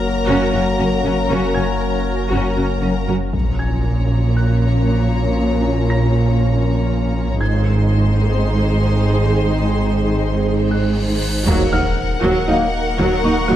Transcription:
Already playing: F#1 F#3 A#3 C#4 F#4 A#4 A#5 F6
0.28 F#1 F#2 C#4 F#4
0.53 F#1 F#2 C#4 F#4
0.80 F#1 F#2 C#4
1.05 F#1 F#2 C#4 F#4
1.30 F#1 F#2 C#4 F#4
1.54 F#1 F#2 C#4 F#4 G#5 G#6
2.32 F#1 F#2 C#4 F#4
2.57 F#1 F#2 C#4 F#4
2.82 F#1 F#2 C#4
3.08 F#1 F#2 C#4 F#4
3.32 A#1 A#2 F3 A#3 C#4 F4 A#4 C#5 A#5, impact
3.59 G#5 G#6
4.37 F#6
5.90 A#5 A#6
7.40 G#1 G#2 D#3 G#3 C4 D#4 G#4 C5 C6 G#6
9.44 cymbal swell
10.71 F#6
11.46 D#1 D#2 F#3 A#3 D#4 F#4 A#4 F#5, impact
11.72 D#2 D#4 F#5 F6
12.23 D#2 F#3
12.48 D#2 F#3 A#3 D#4
12.99 D#2 F#3
13.24 D#2 D#4 C#6
13.50 D#2 F#3 A#3 D#4

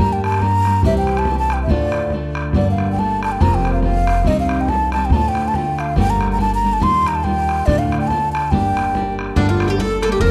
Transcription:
Already playing: G2
0.00 G3 A#3 D4 G4 A#5
0.11 G5, bodhran
0.24 A5, bodhran
0.32 bodhran
0.40 G3 A#3 D4 G4 A#5, bodhran
0.65 G3 A#3 D4 G4, bodhran
0.83 C2 C3 E3 G3 C4 G4 E5, bodhran
0.95 G5, bodhran
1.07 bodhran
1.17 A5, bodhran
1.25 E3 G3, bodhran
1.30 C4 G4
1.39 A5
1.50 G5, bodhran
1.63 E5
1.68 D2 A2 D3 A3 D4 F4 D5, bodhran
1.80 bodhran
1.92 bodhran
2.10 D3 A3 D4, bodhran
2.15 F4
2.35 bodhran
2.53 G1 G2 D3 G3 A3 A#3 D4 D5, bodhran
2.71 F5
2.78 bodhran
2.92 G5
2.96 G3 A3 A#3 A5, bodhran
3.00 D4
3.23 A5, bodhran
3.32 G5
3.40 F1 F2 C3 F3 A#3 C4 F4 A#5, bodhran
3.54 G5
3.65 bodhran
3.73 F5
3.82 F3 A#3 C4 F4 F5, bodhran
4.07 bodhran
4.25 C2 C3 D#3 G3 C4 D#4 D#5, bodhran
4.40 F5
4.49 bodhran
4.61 G5
4.68 D#3 G3 C4 D#4 A5, bodhran
4.92 D#3 G3 C4 A5, bodhran
4.97 D#4
5.05 G5
5.10 D2 A2 D3 A3 A#5, bodhran
5.14 D4 F4 A5
5.28 G5
5.35 bodhran
5.48 A5
5.54 D3 A3 D4 F4 G5, bodhran
5.79 F5, bodhran
5.96 G1 G2 D3 G3 A3 A#3 D4 G5, bodhran
6.10 A#5
6.21 bodhran
6.32 A#5
6.38 G3 A3 A#3 D4 A5, bodhran
6.54 A#5
6.62 G3 A3 A#3 D4
6.73 A5
6.80 D#2 D#3 G3 A#3 D#4 F4 C6, bodhran
7.07 A#5, bodhran
7.15 A5
7.24 G3 A#3 D#4 F4 G5, bodhran
7.49 bodhran
7.66 D2 A2 D3 A3 D4 F4 D5, bodhran
7.78 F5
7.92 bodhran
8.01 G5
8.07 D3 A3 A5, bodhran
8.12 D4 F4
8.32 A5, bodhran
8.51 G1 G3 A#3 D4 G4 G5, bodhran
8.77 bodhran
8.93 G3 A#3 D4 G4, bodhran
9.19 bodhran
9.36 G1 G2 D3 G3 A3 A#3 D4, bodhran
9.49 F4
9.60 bodhran
9.68 G4 A4
9.77 G3 A3 A#3 A4, bodhran
9.81 D4
10.02 G3 A3 A#3 A4, bodhran
10.06 D4
10.12 G4
10.20 F1 F2 C3 F3 A#3 C4 F4 A#4, bodhran

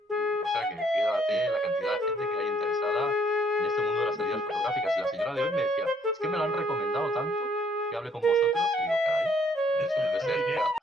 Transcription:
0.09 G#4
0.44 G#5
0.61 F#5
0.78 E5 F5
1.13 D#5
1.47 C#5
1.82 B4
2.01 A4
2.16 G#4
4.18 G#4
4.50 G#5
4.68 F#5
4.85 E5
5.03 C#5
5.18 D#5
5.36 C5
5.52 C#5
5.86 C5
6.04 A4
6.19 G#4
8.22 A#4
8.54 G#5
8.74 F#5
8.88 E5
9.22 D#5 E5
9.56 C#5
9.89 D#5
10.23 B4 C5
10.57 B5
10.74 A#5

